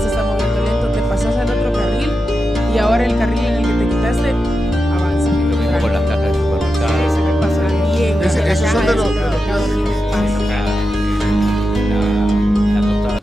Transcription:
Already playing: twelve-string acoustic guitar D#3 G3 A#3 D4 G4
0.12 sub bass G#1, twelve-string acoustic guitar G4
0.39 sub bass A#1, twelve-string acoustic guitar A#2 G#4
0.66 twelve-string acoustic guitar D4
0.80 sub bass G#1
0.93 twelve-string acoustic guitar A#3
1.20 twelve-string acoustic guitar D4
1.47 twelve-string acoustic guitar F3
1.74 twelve-string acoustic guitar G#4
2.01 twelve-string acoustic guitar D4
2.28 sub bass G#1, twelve-string acoustic guitar G#4
2.55 sub bass A#1, twelve-string acoustic guitar A#2 G#4
2.82 twelve-string acoustic guitar D4
3.09 sub bass A#1, twelve-string acoustic guitar A#3
3.36 twelve-string acoustic guitar D4
3.64 twelve-string acoustic guitar F3
3.91 sub bass A#1, twelve-string acoustic guitar G#4
4.18 twelve-string acoustic guitar D4
4.45 sub bass F1, twelve-string acoustic guitar G#4
4.72 sub bass D#2, twelve-string acoustic guitar G4
4.99 twelve-string acoustic guitar D4
5.12 sub bass D2
5.26 twelve-string acoustic guitar A#3
5.52 twelve-string acoustic guitar D4
5.80 twelve-string acoustic guitar G3
6.07 twelve-string acoustic guitar G4
6.34 twelve-string acoustic guitar D4
6.61 sub bass D2, twelve-string acoustic guitar F4
6.74 twelve-string acoustic guitar G4
6.88 sub bass D#2, twelve-string acoustic guitar D#3 G4
7.15 twelve-string acoustic guitar D4
7.42 sub bass D#2, twelve-string acoustic guitar A#3
7.69 twelve-string acoustic guitar D4
7.96 twelve-string acoustic guitar G3
8.23 sub bass D#2, twelve-string acoustic guitar G4
8.50 twelve-string acoustic guitar D4
8.77 sub bass G1, twelve-string acoustic guitar G4
9.05 sub bass G#1, twelve-string acoustic guitar G#4
9.32 twelve-string acoustic guitar D#4
9.45 sub bass G1
9.59 twelve-string acoustic guitar B3
9.86 twelve-string acoustic guitar D#4
10.12 twelve-string acoustic guitar G#3
10.39 twelve-string acoustic guitar G#4
10.67 twelve-string acoustic guitar D#4
10.93 sub bass G1, twelve-string acoustic guitar G#4
11.20 sub bass G#1, twelve-string acoustic guitar G#2 G#4
11.48 twelve-string acoustic guitar D#4
11.75 sub bass G#1, twelve-string acoustic guitar B3
12.02 twelve-string acoustic guitar D#4
12.29 twelve-string acoustic guitar G#3
12.56 sub bass G#1, twelve-string acoustic guitar G#4
12.82 twelve-string acoustic guitar D#4
13.09 sub bass F1, twelve-string acoustic guitar G#4

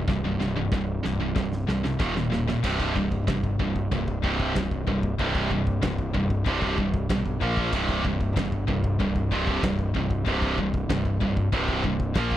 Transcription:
0.08 fingered electric bass C1, distorted electric guitar C2 G2, kick, snare
0.24 distorted electric guitar C2 G2
0.40 fingered electric bass C1, distorted electric guitar C2 G2, snare
0.56 distorted electric guitar C2 G2
0.72 fingered electric bass C1, distorted electric guitar C2 G2, kick, snare
1.04 fingered electric bass C1, distorted electric guitar C2 G2, snare
1.20 distorted electric guitar C2 G2
1.35 fingered electric bass C1, distorted electric guitar C2 G2, kick, snare
1.52 snare
1.67 distorted electric guitar C2 G2, fingered electric bass C2, snare
1.84 distorted electric guitar C2 G2, snare
1.99 fingered electric bass D#1, distorted electric guitar D#2 A#2 D#3, kick, snare
2.15 distorted electric guitar D#2 A#2, snare
2.30 distorted electric guitar D#2 A#2, snare
2.47 distorted electric guitar D#2 A#2, snare
2.63 fingered electric bass C1, distorted electric guitar C2 G2 C3, kick, crash, china
2.80 kick
2.95 distorted electric guitar C2 G2, kick
3.12 kick
3.27 fingered electric bass G1, distorted electric guitar C2 G2, kick, snare, china
3.44 kick
3.59 fingered electric bass C1, distorted electric guitar C2 G2, kick
3.76 kick
3.91 fingered electric bass C1, distorted electric guitar C2 G2, kick, china
4.08 kick
4.22 distorted electric guitar C2 G2 C3, kick
4.40 kick
4.55 fingered electric bass C1, distorted electric guitar C2 G2, kick, snare, china
4.71 kick
4.87 fingered electric bass C1, distorted electric guitar C2 G2, kick
5.03 kick
5.18 fingered electric bass C1, distorted electric guitar C2 G2 C3, kick, china
5.35 kick
5.50 distorted electric guitar C2 G2, kick
5.67 kick
5.82 fingered electric bass C1, distorted electric guitar C2 G2, kick, snare, china
5.98 kick
6.13 fingered electric bass C1, distorted electric guitar C2 G2, kick
6.30 kick
6.45 fingered electric bass C1, distorted electric guitar C2 G2 C3, kick, china
6.62 kick
6.77 distorted electric guitar C2 G2, kick
6.94 kick
7.09 fingered electric bass B1, distorted electric guitar C2 G2, kick, snare, china
7.26 kick
7.41 fingered electric bass A#1, distorted electric guitar A#2 F3 A#3, kick
7.57 kick
7.72 fingered electric bass C1, distorted electric guitar C2 G2 C3, kick, crash, china
7.89 kick
8.04 distorted electric guitar C2 G2, kick
8.21 kick
8.36 fingered electric bass G1, distorted electric guitar C2 G2, kick, snare, china
8.52 kick
8.67 fingered electric bass C1, distorted electric guitar C2 G2, kick
8.84 kick
8.99 fingered electric bass C1, distorted electric guitar C2 G2, kick, china
9.16 kick
9.31 distorted electric guitar C2 G2 C3, kick
9.47 kick
9.63 fingered electric bass C1, distorted electric guitar C2 G2, kick, snare, china
9.79 kick
9.94 fingered electric bass C1, distorted electric guitar C2 G2, kick
10.10 kick
10.25 fingered electric bass C1, distorted electric guitar C2 G2 C3, kick, china
10.42 kick
10.57 distorted electric guitar C2 G2, kick
10.74 kick
10.89 fingered electric bass C1, distorted electric guitar C2 G2, kick, snare, china
11.05 kick
11.20 fingered electric bass C1, distorted electric guitar C2 G2, kick
11.37 kick
11.52 fingered electric bass C1, distorted electric guitar C2 G2 C3, kick, china
11.68 kick
11.84 distorted electric guitar C2 G2, kick
12.00 kick
12.14 fingered electric bass A#1, distorted electric guitar A#2 F3 A#3, kick, snare, china
12.31 kick

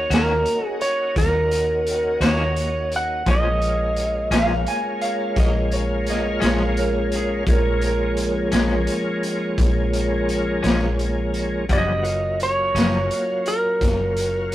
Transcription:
Already playing: tonewheel organ A#3 C#4 D#4 F#4, lead electric guitar C#5
0.10 fingered electric bass D#2, clean electric guitar D#3 A#3 C#4 F#4, lead electric guitar A#4, snare, closed hi-hat
0.46 closed hi-hat
0.66 lead electric guitar G#4
0.81 lead electric guitar C#5, closed hi-hat
1.16 fingered electric bass D#2, lead electric guitar A#4, kick, snare, closed hi-hat
1.51 closed hi-hat
1.87 closed hi-hat
2.20 fingered electric bass D#2, clean electric guitar D#3 A#3 C#4 F#4, lead electric guitar C#5, snare, closed hi-hat
2.56 closed hi-hat
2.92 closed hi-hat
2.96 lead electric guitar F#5
3.26 fingered electric bass A#1, clean electric guitar A#2 F3 G#3 C#4, tonewheel organ G#3 A#3 C#4 F4, kick, closed hi-hat
3.31 lead electric guitar D#5
3.62 closed hi-hat
3.96 closed hi-hat
4.31 fingered electric bass A#1, clean electric guitar A#2 F3 G#3 C#4, electric slide guitar F5, snare, closed hi-hat
4.67 electric slide guitar G#5, closed hi-hat
5.02 electric slide guitar F5, closed hi-hat
5.36 fingered electric bass A#1, electric slide guitar D#5, kick, snare, closed hi-hat
5.71 electric slide guitar C#5, closed hi-hat
6.06 electric slide guitar D#5, snare, closed hi-hat
6.40 fingered electric bass A#1, clean electric guitar A#2 F3 G#3 C#4, closed hi-hat
6.44 electric slide guitar C#5, snare
6.77 electric slide guitar A#4, closed hi-hat
7.12 closed hi-hat
7.16 electric slide guitar G#4
7.47 fingered electric bass A#1, tonewheel organ F3 G#3 A#3 C#4, kick, closed hi-hat
7.51 electric slide guitar A#4
7.82 electric slide guitar A#4, closed hi-hat
8.17 closed hi-hat
8.52 fingered electric bass A#1, clean electric guitar A#2 F3 G#3 C#4, snare, closed hi-hat
8.87 closed hi-hat
9.23 closed hi-hat
9.58 fingered electric bass A#1, kick, closed hi-hat
9.93 closed hi-hat
10.29 closed hi-hat
10.63 fingered electric bass A#1, clean electric guitar A#2 F3 G#3 C#4, snare, closed hi-hat
10.99 closed hi-hat
11.34 closed hi-hat
11.69 fingered electric bass F#1, clean electric guitar F#2 F3 A#3 C#4, tonewheel organ D3 G3 B3 F#4, kick, closed hi-hat
11.73 lead electric guitar D#5
12.03 tonewheel organ F#3 A#3 C#4 F4, closed hi-hat
12.40 lead electric guitar C#5, closed hi-hat
12.74 fingered electric bass F#1, clean electric guitar F#2 F3 A#3 C#4, closed hi-hat
12.79 snare
13.11 closed hi-hat
13.46 lead electric guitar A#4, closed hi-hat
13.81 fingered electric bass F#1, kick, snare, closed hi-hat
14.17 closed hi-hat

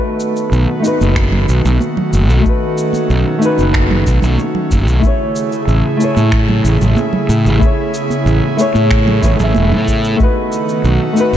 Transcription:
Already playing: analog synth pad D#3 A3 B3 F#4, nylon-string guitar A3 D#4 F#4 B4
0.20 cabasa
0.36 cabasa
0.52 fingered electric bass B1, cabasa
0.80 nylon-string guitar A3 D#4
0.84 nylon-string guitar F#4 B4, cabasa
1.01 fingered electric bass F#1, high conga, cabasa
1.16 finger snap, kick, cabasa
1.32 high conga, low conga
1.49 fingered electric bass B1, cabasa
1.65 fingered electric bass B1, low conga, cabasa
1.80 high conga, cabasa
1.97 low conga
2.13 fingered electric bass F#1, cabasa
2.30 fingered electric bass B1, cabasa
2.41 nylon-string guitar A3 D#4, analog synth pad C#4
2.45 nylon-string guitar F#4 B4, kick, cabasa
2.78 cabasa
2.93 high conga, cabasa
3.10 fingered electric bass B1, cabasa
3.38 nylon-string guitar A3 D#4, cabasa
3.43 nylon-string guitar F#4 B4
3.58 fingered electric bass F#1, high conga, cabasa
3.74 finger snap, kick, cabasa
3.90 high conga, low conga
4.07 fingered electric bass B1, kick, cabasa
4.22 fingered electric bass B1, low conga, cabasa
4.39 high conga, cabasa
4.55 low conga
4.71 fingered electric bass F#1, kick, cabasa
4.88 fingered electric bass B1, cabasa
5.00 analog synth pad C#3 E4 G#4, nylon-string guitar A3 E4, kick, cabasa
5.04 nylon-string guitar G#4 C#5
5.36 cabasa
5.52 cabasa
5.68 fingered electric bass A1, cabasa
5.97 nylon-string guitar A3 E4, cabasa
6.02 nylon-string guitar G#4 C#5
6.17 fingered electric bass A2, high conga, cabasa
6.32 finger snap, kick, cabasa
6.48 high conga, low conga
6.64 fingered electric bass A1, cabasa
6.81 fingered electric bass A1, low conga, cabasa
6.96 high conga, cabasa
7.13 low conga
7.29 fingered electric bass A2, cabasa
7.45 fingered electric bass A1, cabasa
7.58 nylon-string guitar A3 E4, analog synth pad B3, kick
7.62 nylon-string guitar G#4 C#5, cabasa
7.94 cabasa
8.10 high conga, cabasa
8.26 fingered electric bass A1, cabasa
8.57 nylon-string guitar A3 E4 G#4 C#5, cabasa
8.74 fingered electric bass A2, high conga, cabasa
8.91 finger snap, kick, cabasa
9.06 high conga, low conga
9.22 fingered electric bass A1, nylon-string guitar A3 E4 G#4 C#5, kick, cabasa
9.36 fingered electric bass A1, nylon-string guitar A3 E4, low conga, cabasa
9.40 nylon-string guitar G#4 E5
9.54 fingered electric bass E1, high conga, cabasa
9.72 fingered electric bass A2, low conga
9.88 kick, cabasa
10.04 cabasa
10.16 analog synth pad D#3 A3 F#4, nylon-string guitar A3 D#4, kick, cabasa
10.21 nylon-string guitar F#4 B4
10.52 cabasa
10.69 cabasa
10.84 fingered electric bass B1, cabasa
11.13 nylon-string guitar A3 D#4, cabasa
11.18 nylon-string guitar F#4 B4

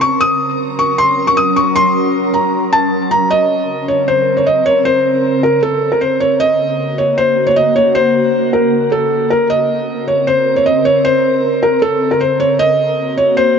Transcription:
Already playing: ambient pad C#3 C4 A#4
0.01 felt piano C#6
0.21 ambient pad F#3 C#4 A#4, felt piano D#6
0.79 felt piano C#6
0.98 felt piano C6
1.27 felt piano C#6
1.37 felt piano D#6
1.56 felt piano C#6
1.76 felt piano C6
2.34 felt piano A#5
2.73 felt piano A5
3.11 felt piano A#5
3.30 ambient pad C#3 C4 A#4, felt piano D#5
3.88 felt piano C#5
4.08 felt piano C5
4.37 felt piano C#5
4.46 felt piano D#5
4.66 felt piano C#5
4.85 felt piano C5
5.43 felt piano A#4
5.63 felt piano A4
5.92 felt piano A#4
6.01 felt piano C5
6.20 felt piano C#5
6.40 ambient pad A#3 F#4, felt piano D#5
6.98 felt piano C#5
7.18 felt piano C5
7.47 felt piano C#5
7.56 felt piano D#5
7.76 felt piano C#5
7.95 felt piano C5
8.53 felt piano A#4
8.92 felt piano A4
9.30 felt piano A#4
9.50 ambient pad C4 A#4, felt piano D#5
10.08 felt piano C#5
10.27 felt piano C5
10.56 felt piano C#5
10.66 felt piano D#5
10.85 felt piano C#5
11.05 felt piano C5
11.63 felt piano A#4
11.82 felt piano A4
12.11 felt piano A#4
12.21 felt piano C5
12.40 felt piano C#5
12.59 ambient pad C#3 A#3 F#4, felt piano D#5
13.17 felt piano C#5
13.37 felt piano C5

